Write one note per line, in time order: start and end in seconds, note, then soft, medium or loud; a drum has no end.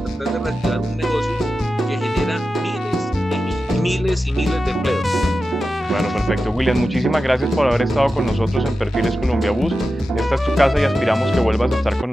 0.00 0.14 A3 medium
0.00 0.14 B3 medium
0.00 0.15 D4 medium
0.00 0.15 F4 medium
0.06 0.42 D2 medium
0.06 high conga soft
0.06 short guiro medium
0.06 maracas soft
0.25 0.52 A3 medium
0.25 0.52 B3 medium
0.25 0.53 D4 medium
0.25 0.53 F4 loud
0.25 high bongo medium
0.25 high conga soft
0.25 long guiro medium
0.25 maracas medium
0.44 0.63 B1 medium
0.44 0.63 A5 medium
0.44 high bongo soft
0.44 high conga soft
0.44 maracas medium
0.63 1.53 A1 medium
0.63 0.91 A3 medium
0.63 0.91 B3 medium
0.63 0.91 D4 medium
0.63 0.91 F4 medium
0.63 1.00 D5 medium
0.63 high bongo medium
0.63 low bongo medium
0.63 high conga medium
0.63 short guiro medium
0.63 maracas medium
0.83 high bongo soft
0.83 short guiro medium
0.83 maracas soft
1.02 1.29 B3 medium
1.02 1.29 C#4 medium
1.02 1.29 E4 medium
1.02 1.29 F#4 medium
1.02 1.44 B4 loud
1.02 high bongo medium
1.02 high conga soft
1.02 long guiro medium
1.02 maracas medium
1.21 high conga soft
1.40 1.67 B3 medium
1.40 1.67 C#4 medium
1.40 1.67 E4 medium
1.40 1.67 F#4 medium
1.40 1.63 A4 loud
1.40 high bongo medium
1.40 high conga medium
1.40 short guiro medium
1.40 maracas medium
1.59 2.13 A2 medium
1.59 1.82 G#4 medium
1.59 high conga soft
1.59 short guiro medium
1.59 maracas soft
1.78 2.05 B3 medium
1.78 2.05 C#4 medium
1.78 2.06 E4 medium
1.78 2.06 F#4 medium
1.78 1.99 F#4 medium
1.78 high bongo medium
1.78 high conga soft
1.78 long guiro medium
1.78 maracas medium
1.97 2.40 A4 loud
1.97 high conga soft
2.16 3.06 A2 medium
2.16 2.44 B3 medium
2.16 2.44 C#4 medium
2.16 2.44 E4 medium
2.16 2.44 F#4 medium
2.16 high bongo medium
2.16 low bongo medium
2.16 high conga medium
2.16 short guiro medium
2.16 maracas medium
2.36 2.78 G#4 medium
2.36 short guiro medium
2.36 maracas soft
2.55 2.82 B3 medium
2.55 2.82 C#4 medium
2.55 2.82 E4 medium
2.55 2.82 F#4 medium
2.55 high bongo medium
2.55 high conga soft
2.55 long guiro medium
2.55 maracas medium
2.74 3.14 F#4 medium
2.74 high bongo soft
2.74 high conga soft
2.93 3.20 B3 medium
2.93 3.20 C#4 medium
2.93 3.20 E4 medium
2.93 3.20 F#4 medium
2.93 high bongo medium
2.93 high conga medium
2.93 short guiro medium
2.93 maracas medium
3.12 3.48 F#2 medium
3.12 3.86 A4 medium
3.12 high conga soft
3.12 short guiro medium
3.12 maracas soft
3.31 3.58 A#3 medium
3.31 3.58 D4 medium
3.31 3.58 E4 medium
3.31 3.58 A4 medium
3.31 high bongo medium
3.31 high conga soft
3.31 long guiro medium
3.31 maracas medium
3.51 3.68 C2 medium
3.51 high bongo soft
3.51 high conga soft
3.51 maracas medium
3.69 4.60 B1 medium
3.69 3.96 A#3 medium
3.69 3.96 D4 medium
3.69 3.96 E4 medium
3.69 3.96 A4 loud
3.69 high bongo medium
3.69 low bongo medium
3.69 high conga medium
3.69 short guiro medium
3.69 maracas medium
3.89 high bongo soft
3.89 high conga medium
3.89 short guiro medium
3.89 maracas soft
4.08 high bongo medium
4.08 high conga soft
4.08 long guiro medium
4.08 maracas medium
4.28 high conga soft
4.36 4.63 A3 medium
4.36 4.63 C#4 medium
4.36 4.63 D4 medium
4.36 4.64 F#4 medium
4.46 4.82 F#4 medium
4.46 high bongo medium
4.46 high conga medium
4.46 short guiro medium
4.46 maracas medium
4.65 5.19 F#2 medium
4.65 high conga soft
4.65 short guiro medium
4.65 maracas soft
4.74 5.01 A3 medium
4.74 5.01 C#4 medium
4.74 5.01 D4 medium
4.74 5.02 F#4 medium
4.84 5.02 C#5 loud
4.84 high bongo medium
4.84 high conga soft
4.84 low conga medium
4.84 long guiro medium
4.84 maracas medium
5.04 5.43 B4 loud
5.04 high conga soft
5.04 low conga medium
5.04 maracas medium
5.13 5.40 A3 medium
5.13 5.40 C#4 medium
5.13 5.40 D4 medium
5.13 5.40 F#4 medium
5.22 6.12 E2 loud
5.22 high bongo medium
5.22 low bongo medium
5.22 high conga medium
5.22 short guiro medium
5.22 maracas medium
5.42 5.63 A4 medium
5.42 short guiro medium
5.42 maracas soft
5.51 5.61 A3 medium
5.51 5.61 C#4 medium
5.51 5.61 D4 medium
5.51 5.61 F#4 medium
5.61 5.82 G4 medium
5.61 high bongo medium
5.61 high conga soft
5.61 long guiro medium
5.61 maracas medium
5.80 6.57 F#4 medium
5.80 high bongo soft
5.80 high conga soft
5.89 6.16 G3 medium
5.89 6.16 B3 medium
5.89 6.16 D4 medium
5.89 6.16 F#4 medium
5.99 high bongo medium
5.99 high conga loud
5.99 short guiro medium
5.99 maracas medium
6.18 6.54 A1 loud
6.18 high bongo soft
6.18 high conga soft
6.18 short guiro medium
6.18 maracas soft
6.27 6.37 G3 medium
6.27 6.37 B3 medium
6.27 6.37 D4 medium
6.27 6.37 F#4 loud
6.37 high bongo medium
6.37 high conga soft
6.37 long guiro medium
6.37 maracas medium
6.56 6.74 C#2 medium
6.56 high bongo soft
6.56 high conga soft
6.66 6.93 G3 medium
6.66 6.93 B3 medium
6.66 6.93 C#4 medium
6.66 6.93 F#4 medium
6.75 7.65 D2 medium
6.75 high bongo medium
6.75 low bongo medium
6.75 high conga medium
6.75 short guiro medium
6.75 maracas medium
6.94 high conga medium
6.94 short guiro medium
6.94 maracas soft
7.04 7.14 G3 medium
7.04 7.14 B3 medium
7.04 7.14 C#4 medium
7.04 7.14 F#4 loud
7.13 high bongo medium
7.13 high conga soft
7.13 long guiro medium
7.13 maracas medium
7.33 high conga soft
7.42 7.69 A3 medium
7.42 7.69 B3 medium
7.42 7.69 E4 medium
7.42 7.69 F#4 medium
7.51 high bongo medium
7.51 high conga loud
7.51 short guiro medium
7.51 maracas medium
7.71 8.24 A1 medium
7.71 high conga soft
7.71 short guiro medium
7.71 maracas soft
7.79 8.07 A3 medium
7.79 8.07 B3 medium
7.79 8.07 E4 medium
7.79 8.07 F#4 medium
7.90 high bongo medium
7.90 high conga soft
7.90 low conga medium
7.90 long guiro medium
7.90 maracas medium
8.08 high conga soft
8.08 low conga medium
8.08 maracas medium
8.18 8.45 A3 medium
8.18 8.45 B3 medium
8.18 8.45 E4 medium
8.18 8.45 F#4 loud
8.27 9.17 G1 medium
8.27 high bongo medium
8.27 low bongo medium
8.27 high conga medium
8.27 short guiro medium
8.27 maracas medium
8.46 high conga medium
8.46 short guiro medium
8.46 maracas soft
8.56 8.66 A3 medium
8.56 8.66 B3 medium
8.56 8.66 E4 medium
8.56 8.66 F#4 loud
8.66 high bongo medium
8.66 long guiro medium
8.66 maracas medium
8.85 high bongo soft
8.85 high conga soft
8.94 9.21 A3 loud
8.94 9.21 B3 medium
8.94 9.21 E4 medium
8.94 9.21 F4 loud
9.04 high bongo medium
9.04 high conga medium
9.04 short guiro medium
9.04 maracas medium
9.23 9.59 D2 loud
9.23 high bongo soft
9.23 high conga soft
9.23 short guiro medium
9.23 maracas soft
9.32 9.59 A3 medium
9.32 9.59 B3 medium
9.32 9.60 E4 medium
9.32 9.60 F4 medium
9.41 high bongo medium
9.41 high conga soft
9.41 long guiro medium
9.41 maracas medium
9.61 9.79 C#2 medium
9.61 high bongo soft
9.61 high conga loud
9.71 9.97 A3 medium
9.71 9.98 B3 medium
9.71 9.98 E4 medium
9.71 9.98 G4 medium
9.79 10.70 C2 medium
9.79 high bongo medium
9.79 low bongo medium
9.79 short guiro medium
9.79 maracas medium
9.99 low conga medium
9.99 short guiro medium
9.99 maracas soft
10.09 10.19 A3 medium
10.09 10.19 B3 medium
10.09 10.19 E4 medium
10.09 10.19 F4 medium
10.18 10.39 B4 medium
10.18 high bongo medium
10.18 high conga soft
10.18 long guiro medium
10.18 maracas medium
10.37 10.57 D5 medium
10.37 high conga soft
10.37 maracas medium
10.47 10.74 B3 medium
10.47 10.74 D4 medium
10.47 10.74 E4 medium
10.47 10.74 G4 medium
10.56 10.75 E5 loud
10.56 high bongo medium
10.56 high conga loud
10.56 short guiro medium
10.56 maracas medium
10.75 11.29 G2 loud
10.75 10.96 D#5 loud
10.75 high conga soft
10.75 short guiro medium
10.75 maracas soft
10.85 11.12 B3 medium
10.85 11.12 D4 medium
10.85 11.12 E4 medium
10.85 11.12 G4 medium
10.95 11.52 E5 loud
10.95 high bongo medium
10.95 high conga soft
10.95 low conga medium
10.95 long guiro medium
10.95 maracas medium
11.15 high conga soft
11.15 maracas medium
11.23 11.50 B3 medium
11.23 11.50 D4 medium
11.23 11.51 E4 medium
11.23 11.51 G4 medium
11.33 12.03 C#2 loud
11.33 high bongo medium
11.33 low bongo medium
11.33 high conga medium
11.33 short guiro medium
11.33 maracas medium
11.53 short guiro medium
11.53 maracas soft
11.61 11.71 B3 medium
11.61 11.71 D4 medium
11.61 11.72 E4 medium
11.61 11.72 G4 medium
11.71 11.80 C#5 medium
11.71 high bongo medium
11.71 high conga soft
11.71 long guiro medium
11.71 maracas medium
11.90 12.03 A4 medium
11.90 high bongo soft
11.90 high conga soft
11.90 maracas medium
11.99 12.03 B3 medium
11.99 12.03 C#4 medium
11.99 12.03 E4 medium
11.99 12.03 G4 medium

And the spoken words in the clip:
tratar de reactivar un negocio que genera miles y miles y miles de empleos. Bueno, perfecto. William, muchísimas gracias por haber estado con nosotros en Perfiles Colombia Bus. Esta es tu casa y aspiramos que vuelvas a estar con